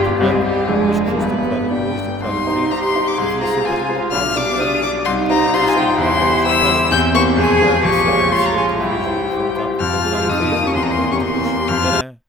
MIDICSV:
0, 0, Header, 1, 4, 480
1, 0, Start_track
1, 0, Tempo, 476948
1, 203, Time_signature, 2, 2, 24, 8
1, 684, Tempo, 504202
1, 2604, Tempo, 472813
1, 5484, Tempo, 460476
1, 7884, Tempo, 489396
1, 10284, Tempo, 469484
1, 12049, End_track
2, 0, Start_track
2, 0, Title_t, "Violin"
2, 0, Program_c, 0, 40
2, 205, Note_on_c, 0, 67, 80
2, 311, Note_on_c, 0, 68, 69
2, 326, Note_off_c, 0, 67, 0
2, 430, Note_off_c, 0, 68, 0
2, 436, Note_on_c, 0, 67, 75
2, 682, Note_on_c, 0, 68, 74
2, 696, Note_off_c, 0, 67, 0
2, 1028, Note_off_c, 0, 68, 0
2, 1033, Note_on_c, 0, 70, 61
2, 1146, Note_off_c, 0, 70, 0
2, 1151, Note_on_c, 0, 71, 63
2, 1641, Note_off_c, 0, 71, 0
2, 1667, Note_on_c, 0, 79, 73
2, 2117, Note_off_c, 0, 79, 0
2, 2156, Note_on_c, 0, 84, 86
2, 2619, Note_on_c, 0, 82, 89
2, 2635, Note_off_c, 0, 84, 0
2, 2732, Note_off_c, 0, 82, 0
2, 2740, Note_on_c, 0, 84, 81
2, 2986, Note_on_c, 0, 86, 78
2, 3002, Note_off_c, 0, 84, 0
2, 3092, Note_on_c, 0, 84, 85
2, 3107, Note_off_c, 0, 86, 0
2, 3319, Note_off_c, 0, 84, 0
2, 3325, Note_on_c, 0, 82, 81
2, 3572, Note_on_c, 0, 80, 75
2, 3587, Note_off_c, 0, 82, 0
2, 3812, Note_off_c, 0, 80, 0
2, 4042, Note_on_c, 0, 89, 98
2, 4297, Note_on_c, 0, 86, 100
2, 4312, Note_off_c, 0, 89, 0
2, 4531, Note_on_c, 0, 87, 100
2, 4546, Note_off_c, 0, 86, 0
2, 4757, Note_off_c, 0, 87, 0
2, 4763, Note_on_c, 0, 86, 96
2, 4844, Note_off_c, 0, 86, 0
2, 4995, Note_on_c, 0, 84, 100
2, 5076, Note_off_c, 0, 84, 0
2, 5250, Note_on_c, 0, 82, 102
2, 5489, Note_on_c, 0, 84, 102
2, 5504, Note_off_c, 0, 82, 0
2, 5635, Note_on_c, 0, 80, 98
2, 5650, Note_off_c, 0, 84, 0
2, 5738, Note_on_c, 0, 79, 88
2, 5753, Note_off_c, 0, 80, 0
2, 5964, Note_off_c, 0, 79, 0
2, 5970, Note_on_c, 0, 84, 112
2, 6432, Note_off_c, 0, 84, 0
2, 6438, Note_on_c, 0, 88, 116
2, 6910, Note_off_c, 0, 88, 0
2, 6925, Note_on_c, 0, 91, 109
2, 7009, Note_off_c, 0, 91, 0
2, 7163, Note_on_c, 0, 85, 115
2, 7246, Note_off_c, 0, 85, 0
2, 7419, Note_on_c, 0, 80, 99
2, 7884, Note_off_c, 0, 80, 0
2, 7893, Note_on_c, 0, 85, 102
2, 8353, Note_on_c, 0, 84, 101
2, 8368, Note_off_c, 0, 85, 0
2, 8497, Note_on_c, 0, 82, 75
2, 8511, Note_off_c, 0, 84, 0
2, 8602, Note_off_c, 0, 82, 0
2, 8606, Note_on_c, 0, 80, 73
2, 8684, Note_off_c, 0, 80, 0
2, 8841, Note_on_c, 0, 79, 70
2, 9553, Note_off_c, 0, 79, 0
2, 9808, Note_on_c, 0, 89, 89
2, 10292, Note_on_c, 0, 87, 88
2, 10307, Note_off_c, 0, 89, 0
2, 10674, Note_on_c, 0, 85, 76
2, 10689, Note_off_c, 0, 87, 0
2, 10754, Note_off_c, 0, 85, 0
2, 10761, Note_on_c, 0, 84, 81
2, 10840, Note_on_c, 0, 82, 73
2, 10855, Note_off_c, 0, 84, 0
2, 10923, Note_on_c, 0, 84, 85
2, 10938, Note_off_c, 0, 82, 0
2, 11129, Note_off_c, 0, 84, 0
2, 11135, Note_on_c, 0, 85, 76
2, 11181, Note_off_c, 0, 85, 0
2, 11234, Note_on_c, 0, 84, 86
2, 11710, Note_on_c, 0, 89, 101
2, 11726, Note_off_c, 0, 84, 0
2, 12049, Note_off_c, 0, 89, 0
2, 12049, End_track
3, 0, Start_track
3, 0, Title_t, "Cello"
3, 0, Program_c, 1, 42
3, 210, Note_on_c, 1, 55, 91
3, 344, Note_on_c, 1, 56, 81
3, 359, Note_off_c, 1, 55, 0
3, 453, Note_off_c, 1, 56, 0
3, 459, Note_on_c, 1, 55, 87
3, 688, Note_off_c, 1, 55, 0
3, 703, Note_on_c, 1, 56, 89
3, 1058, Note_on_c, 1, 58, 77
3, 1072, Note_off_c, 1, 56, 0
3, 1168, Note_on_c, 1, 59, 75
3, 1183, Note_off_c, 1, 58, 0
3, 1909, Note_off_c, 1, 59, 0
3, 2158, Note_on_c, 1, 63, 61
3, 2607, Note_on_c, 1, 67, 73
3, 2623, Note_off_c, 1, 63, 0
3, 3087, Note_off_c, 1, 67, 0
3, 3092, Note_on_c, 1, 68, 67
3, 3564, Note_on_c, 1, 65, 75
3, 3579, Note_off_c, 1, 68, 0
3, 4054, Note_on_c, 1, 62, 74
3, 4069, Note_off_c, 1, 65, 0
3, 5010, Note_off_c, 1, 62, 0
3, 5016, Note_on_c, 1, 63, 85
3, 5486, Note_on_c, 1, 65, 93
3, 5502, Note_off_c, 1, 63, 0
3, 5949, Note_off_c, 1, 65, 0
3, 5955, Note_on_c, 1, 64, 90
3, 6915, Note_on_c, 1, 60, 87
3, 6930, Note_off_c, 1, 64, 0
3, 7389, Note_on_c, 1, 68, 106
3, 7404, Note_off_c, 1, 60, 0
3, 7872, Note_off_c, 1, 68, 0
3, 7879, Note_on_c, 1, 67, 84
3, 8340, Note_off_c, 1, 67, 0
3, 8353, Note_on_c, 1, 65, 77
3, 8820, Note_off_c, 1, 65, 0
3, 8830, Note_on_c, 1, 64, 53
3, 9259, Note_off_c, 1, 64, 0
3, 9326, Note_on_c, 1, 67, 66
3, 9549, Note_off_c, 1, 67, 0
3, 9582, Note_on_c, 1, 65, 55
3, 9661, Note_off_c, 1, 65, 0
3, 9811, Note_on_c, 1, 65, 77
3, 10288, Note_on_c, 1, 63, 78
3, 10303, Note_off_c, 1, 65, 0
3, 10663, Note_on_c, 1, 61, 71
3, 10679, Note_off_c, 1, 63, 0
3, 10779, Note_on_c, 1, 60, 73
3, 10794, Note_off_c, 1, 61, 0
3, 11141, Note_on_c, 1, 61, 63
3, 11157, Note_off_c, 1, 60, 0
3, 11254, Note_off_c, 1, 61, 0
3, 11266, Note_on_c, 1, 60, 79
3, 11726, Note_off_c, 1, 60, 0
3, 11738, Note_on_c, 1, 65, 79
3, 12049, Note_off_c, 1, 65, 0
3, 12049, End_track
4, 0, Start_track
4, 0, Title_t, "Grand piano"
4, 0, Program_c, 2, 0
4, 0, Control_c, 2, 64, 127
4, 0, Note_on_c, 2, 31, 78
4, 0, Note_on_c, 2, 43, 82
4, 0, Note_on_c, 2, 59, 52
4, 0, Note_on_c, 2, 67, 57
4, 0, Note_on_c, 2, 74, 58
4, 161, Note_off_c, 2, 59, 0
4, 165, Note_off_c, 2, 67, 0
4, 167, Note_off_c, 2, 74, 0
4, 173, Note_off_c, 2, 31, 0
4, 174, Note_off_c, 2, 43, 0
4, 203, Note_on_c, 2, 60, 59
4, 205, Note_on_c, 2, 36, 77
4, 205, Note_on_c, 2, 48, 69
4, 212, Note_on_c, 2, 67, 60
4, 218, Note_on_c, 2, 75, 54
4, 225, Control_c, 2, 64, 0
4, 368, Control_c, 2, 64, 127
4, 644, Note_off_c, 2, 60, 0
4, 649, Note_off_c, 2, 67, 0
4, 651, Note_off_c, 2, 75, 0
4, 671, Note_off_c, 2, 36, 0
4, 671, Note_off_c, 2, 48, 0
4, 684, Note_on_c, 2, 41, 67
4, 685, Note_on_c, 2, 29, 56
4, 686, Note_on_c, 2, 56, 46
4, 690, Note_on_c, 2, 62, 47
4, 699, Note_on_c, 2, 74, 46
4, 703, Control_c, 2, 64, 0
4, 853, Control_c, 2, 64, 127
4, 1125, Note_off_c, 2, 56, 0
4, 1126, Note_off_c, 2, 62, 0
4, 1131, Note_off_c, 2, 74, 0
4, 1147, Note_off_c, 2, 41, 0
4, 1148, Note_off_c, 2, 29, 0
4, 1156, Note_on_c, 2, 43, 58
4, 1157, Note_on_c, 2, 31, 54
4, 1182, Control_c, 2, 64, 0
4, 1334, Control_c, 2, 64, 127
4, 1654, Note_on_c, 2, 55, 37
4, 1661, Note_on_c, 2, 62, 40
4, 1663, Note_on_c, 2, 74, 43
4, 2107, Note_off_c, 2, 55, 0
4, 2110, Note_off_c, 2, 62, 0
4, 2111, Note_off_c, 2, 74, 0
4, 2113, Note_off_c, 2, 43, 0
4, 2114, Note_off_c, 2, 31, 0
4, 2147, Note_on_c, 2, 36, 61
4, 2164, Control_c, 2, 64, 0
4, 2328, Control_c, 2, 64, 127
4, 2370, Note_off_c, 2, 36, 0
4, 2381, Note_on_c, 2, 55, 44
4, 2387, Note_on_c, 2, 63, 51
4, 2387, Note_on_c, 2, 72, 47
4, 2584, Note_off_c, 2, 55, 0
4, 2586, Note_off_c, 2, 63, 0
4, 2587, Note_off_c, 2, 72, 0
4, 2620, Note_on_c, 2, 55, 45
4, 2626, Note_on_c, 2, 63, 44
4, 2626, Note_on_c, 2, 72, 46
4, 2829, Note_off_c, 2, 55, 0
4, 2832, Note_off_c, 2, 63, 0
4, 2832, Note_off_c, 2, 72, 0
4, 2859, Note_on_c, 2, 55, 44
4, 2867, Note_on_c, 2, 63, 46
4, 2873, Note_on_c, 2, 72, 51
4, 3069, Note_off_c, 2, 55, 0
4, 3073, Note_off_c, 2, 63, 0
4, 3076, Note_off_c, 2, 72, 0
4, 3092, Note_on_c, 2, 36, 68
4, 3105, Control_c, 2, 64, 0
4, 3296, Control_c, 2, 64, 127
4, 3321, Note_off_c, 2, 36, 0
4, 3332, Note_on_c, 2, 56, 48
4, 3334, Note_on_c, 2, 65, 49
4, 3338, Note_on_c, 2, 72, 53
4, 3547, Note_off_c, 2, 56, 0
4, 3548, Note_off_c, 2, 65, 0
4, 3550, Note_off_c, 2, 72, 0
4, 3574, Note_on_c, 2, 56, 46
4, 3576, Note_on_c, 2, 65, 47
4, 3585, Note_on_c, 2, 72, 55
4, 3789, Note_off_c, 2, 56, 0
4, 3791, Note_off_c, 2, 65, 0
4, 3795, Note_off_c, 2, 72, 0
4, 3812, Note_on_c, 2, 56, 46
4, 3818, Note_on_c, 2, 65, 48
4, 3822, Note_on_c, 2, 72, 55
4, 4028, Note_off_c, 2, 56, 0
4, 4031, Note_off_c, 2, 65, 0
4, 4034, Note_off_c, 2, 72, 0
4, 4055, Note_on_c, 2, 35, 71
4, 4071, Control_c, 2, 64, 0
4, 4251, Control_c, 2, 64, 127
4, 4286, Note_off_c, 2, 35, 0
4, 4287, Note_on_c, 2, 55, 54
4, 4290, Note_on_c, 2, 62, 57
4, 4296, Note_on_c, 2, 74, 57
4, 4504, Note_off_c, 2, 55, 0
4, 4505, Note_off_c, 2, 62, 0
4, 4509, Note_off_c, 2, 74, 0
4, 4534, Note_on_c, 2, 55, 50
4, 4538, Note_on_c, 2, 62, 52
4, 4541, Note_on_c, 2, 74, 55
4, 4747, Note_off_c, 2, 55, 0
4, 4750, Note_off_c, 2, 62, 0
4, 4751, Note_off_c, 2, 74, 0
4, 4768, Note_on_c, 2, 55, 55
4, 4770, Note_on_c, 2, 62, 53
4, 4776, Note_on_c, 2, 74, 58
4, 4983, Note_off_c, 2, 55, 0
4, 4985, Note_off_c, 2, 62, 0
4, 4988, Note_off_c, 2, 74, 0
4, 5004, Note_on_c, 2, 36, 89
4, 5027, Control_c, 2, 64, 0
4, 5176, Control_c, 2, 64, 127
4, 5237, Note_off_c, 2, 36, 0
4, 5240, Note_on_c, 2, 55, 63
4, 5245, Note_on_c, 2, 63, 60
4, 5246, Note_on_c, 2, 72, 70
4, 5457, Note_off_c, 2, 55, 0
4, 5459, Note_off_c, 2, 63, 0
4, 5460, Note_off_c, 2, 72, 0
4, 5483, Note_on_c, 2, 55, 57
4, 5486, Note_on_c, 2, 63, 62
4, 5487, Note_on_c, 2, 72, 66
4, 5700, Note_off_c, 2, 55, 0
4, 5701, Note_off_c, 2, 63, 0
4, 5702, Note_off_c, 2, 72, 0
4, 5717, Note_on_c, 2, 55, 61
4, 5721, Note_on_c, 2, 63, 59
4, 5723, Note_on_c, 2, 72, 73
4, 5934, Note_off_c, 2, 55, 0
4, 5936, Note_off_c, 2, 63, 0
4, 5937, Note_off_c, 2, 72, 0
4, 5951, Note_on_c, 2, 40, 93
4, 5980, Control_c, 2, 64, 0
4, 6133, Control_c, 2, 64, 127
4, 6188, Note_off_c, 2, 40, 0
4, 6190, Note_on_c, 2, 55, 61
4, 6190, Note_on_c, 2, 67, 67
4, 6197, Note_on_c, 2, 72, 73
4, 6412, Note_off_c, 2, 67, 0
4, 6413, Note_off_c, 2, 55, 0
4, 6416, Note_off_c, 2, 72, 0
4, 6437, Note_on_c, 2, 55, 58
4, 6442, Note_on_c, 2, 67, 65
4, 6445, Note_on_c, 2, 72, 69
4, 6656, Note_off_c, 2, 55, 0
4, 6659, Note_off_c, 2, 67, 0
4, 6661, Note_off_c, 2, 72, 0
4, 6674, Note_on_c, 2, 55, 65
4, 6679, Note_on_c, 2, 67, 62
4, 6686, Note_on_c, 2, 72, 71
4, 6893, Note_off_c, 2, 55, 0
4, 6896, Note_off_c, 2, 67, 0
4, 6899, Note_off_c, 2, 72, 0
4, 6923, Note_on_c, 2, 40, 96
4, 6941, Control_c, 2, 64, 0
4, 7081, Control_c, 2, 64, 127
4, 7154, Note_off_c, 2, 40, 0
4, 7161, Note_on_c, 2, 58, 67
4, 7165, Note_on_c, 2, 67, 68
4, 7172, Note_on_c, 2, 72, 77
4, 7378, Note_off_c, 2, 58, 0
4, 7380, Note_off_c, 2, 67, 0
4, 7384, Note_off_c, 2, 72, 0
4, 7397, Note_on_c, 2, 41, 83
4, 7420, Control_c, 2, 64, 0
4, 7587, Control_c, 2, 64, 127
4, 7633, Note_off_c, 2, 41, 0
4, 7643, Note_on_c, 2, 56, 61
4, 7643, Note_on_c, 2, 65, 60
4, 7647, Note_on_c, 2, 72, 71
4, 7861, Note_off_c, 2, 56, 0
4, 7861, Note_off_c, 2, 65, 0
4, 7863, Note_off_c, 2, 72, 0
4, 7880, Note_on_c, 2, 34, 83
4, 7901, Control_c, 2, 64, 0
4, 8069, Control_c, 2, 64, 127
4, 8108, Note_off_c, 2, 34, 0
4, 8115, Note_on_c, 2, 56, 56
4, 8117, Note_on_c, 2, 65, 53
4, 8122, Note_on_c, 2, 73, 60
4, 8328, Note_off_c, 2, 56, 0
4, 8329, Note_off_c, 2, 65, 0
4, 8332, Note_off_c, 2, 73, 0
4, 8353, Note_on_c, 2, 56, 49
4, 8360, Note_on_c, 2, 65, 49
4, 8362, Note_on_c, 2, 73, 53
4, 8566, Note_off_c, 2, 56, 0
4, 8569, Note_off_c, 2, 65, 0
4, 8570, Note_off_c, 2, 73, 0
4, 8589, Note_on_c, 2, 56, 47
4, 8590, Note_on_c, 2, 65, 46
4, 8595, Note_on_c, 2, 73, 50
4, 8806, Note_off_c, 2, 56, 0
4, 8806, Note_off_c, 2, 65, 0
4, 8809, Note_off_c, 2, 73, 0
4, 8833, Note_on_c, 2, 36, 63
4, 8850, Control_c, 2, 64, 0
4, 8992, Control_c, 2, 64, 127
4, 9068, Note_off_c, 2, 36, 0
4, 9075, Note_on_c, 2, 55, 45
4, 9082, Note_on_c, 2, 64, 40
4, 9086, Note_on_c, 2, 72, 47
4, 9293, Note_off_c, 2, 55, 0
4, 9297, Note_off_c, 2, 64, 0
4, 9299, Note_off_c, 2, 72, 0
4, 9324, Note_on_c, 2, 55, 39
4, 9326, Note_on_c, 2, 64, 41
4, 9333, Note_on_c, 2, 72, 41
4, 9542, Note_off_c, 2, 55, 0
4, 9542, Note_off_c, 2, 64, 0
4, 9546, Note_off_c, 2, 72, 0
4, 9567, Note_on_c, 2, 55, 37
4, 9570, Note_on_c, 2, 64, 40
4, 9572, Note_on_c, 2, 72, 43
4, 9785, Note_off_c, 2, 55, 0
4, 9787, Note_off_c, 2, 64, 0
4, 9788, Note_off_c, 2, 72, 0
4, 9810, Note_on_c, 2, 41, 77
4, 9827, Control_c, 2, 64, 0
4, 9931, Note_on_c, 2, 48, 52
4, 9974, Control_c, 2, 64, 127
4, 10049, Note_on_c, 2, 56, 59
4, 10120, Note_off_c, 2, 48, 0
4, 10172, Note_on_c, 2, 65, 53
4, 10237, Note_off_c, 2, 56, 0
4, 10270, Note_off_c, 2, 41, 0
4, 10286, Note_off_c, 2, 65, 0
4, 10288, Note_on_c, 2, 41, 68
4, 10302, Control_c, 2, 64, 0
4, 10404, Note_on_c, 2, 53, 50
4, 10492, Control_c, 2, 64, 127
4, 10524, Note_on_c, 2, 58, 57
4, 10598, Note_off_c, 2, 53, 0
4, 10649, Note_on_c, 2, 67, 59
4, 10718, Note_off_c, 2, 58, 0
4, 10755, Note_off_c, 2, 41, 0
4, 10760, Note_on_c, 2, 40, 69
4, 10768, Note_off_c, 2, 67, 0
4, 10788, Control_c, 2, 64, 0
4, 10883, Note_on_c, 2, 52, 50
4, 10953, Control_c, 2, 64, 127
4, 11001, Note_on_c, 2, 58, 54
4, 11076, Note_off_c, 2, 52, 0
4, 11122, Note_on_c, 2, 67, 52
4, 11195, Note_off_c, 2, 58, 0
4, 11217, Note_off_c, 2, 40, 0
4, 11233, Note_on_c, 2, 40, 58
4, 11316, Note_off_c, 2, 67, 0
4, 11353, Note_on_c, 2, 52, 50
4, 11476, Note_on_c, 2, 58, 54
4, 11552, Note_off_c, 2, 52, 0
4, 11602, Note_on_c, 2, 67, 58
4, 11673, Note_off_c, 2, 58, 0
4, 11704, Note_off_c, 2, 40, 0
4, 11721, Note_on_c, 2, 41, 80
4, 11724, Note_off_c, 2, 67, 0
4, 11745, Control_c, 2, 64, 0
4, 11849, Note_on_c, 2, 48, 55
4, 11924, Control_c, 2, 64, 127
4, 11957, Note_on_c, 2, 56, 56
4, 12038, Note_off_c, 2, 48, 0
4, 12049, Note_off_c, 2, 41, 0
4, 12049, Note_off_c, 2, 56, 0
4, 12049, End_track
0, 0, End_of_file